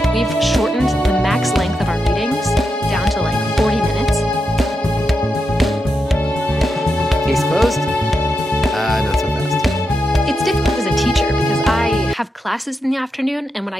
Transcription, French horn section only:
\new Staff \with { instrumentName = "French horn section" } { \time 4/4 \key a \major \tempo 4 = 119 << { <a d'>2.~ <a d'>8 <gis cis'>8~ | <gis cis'>1~ | <gis cis'>1 | <d fis'>1~ |
<d fis'>2.~ <d fis'>8 <cis e'>8~ | <cis e'>1 | } \\ { b2.~ b8 r8 | r1 | r1 | r1 |
r2. r8 b8~ | b2.~ b8 cis'8 | } >> }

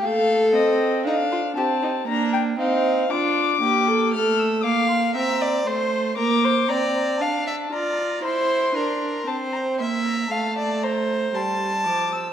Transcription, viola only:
\new Staff \with { instrumentName = "Viola" } { \time 4/4 \key bes \major \tempo 4 = 58 a8 c'8 d'8 c'8 bes8 c'8 d'8 bes8 | a8 bes8 c'8 a8 bes8 c'8 d'8 f'8 | e'8 d'8 c'8 bes8 a4 g8 f8 | }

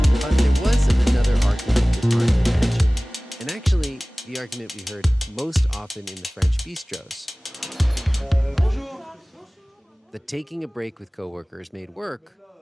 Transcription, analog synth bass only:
\new Staff \with { instrumentName = "Analog synth bass" } { \clef bass \time 4/4 \key des \lydian \tempo 4 = 174 c,16 r8 c,8. r16 g,,8. c,8. g,,8. | bes,,16 r8 bes,,8. r16 bes,8. bes,,8. bes,,8. | r1 | r1 |
r1 | r1 | r1 | r1 | }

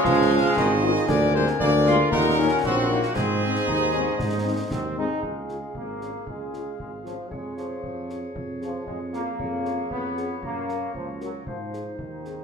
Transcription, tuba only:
\new Staff \with { instrumentName = "Tuba" } { \clef bass \time 2/4 \key des \major \tempo 4 = 116 des,4 aes,,4 | d,4 d,4 | ees,4 bes,,4 | aes,4 ees,4 |
aes,4 ees,4 | des,4 aes,,4 | des,4 aes,,4 | f,4 f,4 |
f,4 f,4 | f,4 f,4 | ges,4 des,4 | aes,4 ees,4 | }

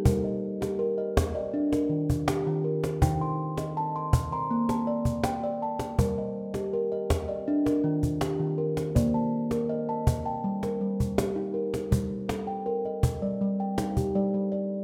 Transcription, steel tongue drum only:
<<
  \new Staff \with { instrumentName = "Steel tongue drum" } { \time 4/4 \key g \minor \tempo 4 = 81 << { bes'16 ees''8 g'8 ees''8 d''8 bes'8. g'8 bes'8 | g''16 c'''8 ees''8 c'''8 bes''8 a''8. g''8 a''8 | bes'16 ees''8 g'8 ees''8 d''8 bes'8. g'8 bes'8 | d''16 a''8 bes'8 a''8 g''8 bes'8. g'8 bes'8~ |
bes'16 r16 a'16 g''8 ees''8 d''8 g''8 g'16 d''8 d''8 | } \\ { <g ees'>8 r8 bes'8 r16 ees''8 r16 ees8 r16 ees8 r16 | ees'8 r8 a''8 r16 c'''8 r16 d''8 r16 d''8 r16 | g8 r8 bes'8 r16 ees''8 r16 ees8 r16 ees8 r16 | r4 ees''8 r16 a''16 r8 g8 r16 ees'8 r16 |
g8 r8 bes'8 r16 g8 r16 ees'8 r16 g8 r16 | } >> }
  \new Staff \with { instrumentName = "Steel tongue drum" } { \clef bass \time 4/4 \key g \minor r2 d'2 | ees2 bes2 | r2 d'2 | bes2 g2 |
r2 g4 g4 | }
>>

